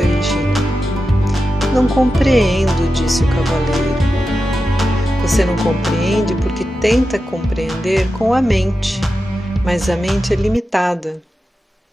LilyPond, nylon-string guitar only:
\new Staff \with { instrumentName = "Nylon-string guitar" } { \time 4/4 \key d \major \tempo 4 = 113 <g, d g b d' g'>8 <g b d' g'>8 <g, d g b d' g'>16 <g b d' g'>16 <g b d' g'>16 <g b d' g'>8 <g b d' g'>16 <g b d' g'>8 <g, d g b d' g'>8 <g b d' g'>16 <g b d' g'>16 | <e b e' fis'>8 <e b e' fis'>8 <e b e' fis'>16 <b e' fis'>16 <e b e' fis'>16 <b e' fis'>8 <b e' fis'>16 <e b e' fis'>8 <e b e' fis'>8 <fis a cis' fis'>16 <fis a cis' fis'>16 | <fis, cis fis a cis' fis'>8 <fis a cis' fis'>8 <fis, cis fis a cis' fis'>16 <fis a cis' fis'>16 <fis a cis' fis'>8 <a, e a cis' e' a'>16 <a cis' e' a'>16 <a cis' e' a'>8 <a, e a cis' e' a'>8 <a cis' e' a'>16 <a cis' e' a'>16 | r1 |
r1 | }